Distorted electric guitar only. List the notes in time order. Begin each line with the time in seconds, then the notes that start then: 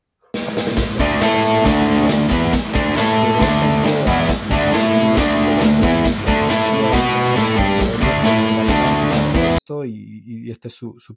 0.99 D3 A3 D4
1.21 A3 E4 A4
1.65 D3 A3 D4
2.08 D3 A3
2.30 E3 B3 E4
2.74 D3 A3 D4
2.96 A3 E4 A4
3.39 D3 A3 D4
3.85 D3 A3
4.06 E3 B3 E4
4.50 D3 A3 D4
4.72 A3 E4 A4
5.16 D3 A3 D4
5.60 D3 A3
5.82 E3 B3 E4
6.26 D3 A3 D4
6.49 A3 E4 A4
6.92 B3 F#4 B4
7.35 A3 E4 A4
7.56 G3 D4 G4
8.00 D3 A3 D4
8.23 A3 E4 A4
8.68 D3 A3 D4
9.12 D3 A3
9.34 E3 B3 E4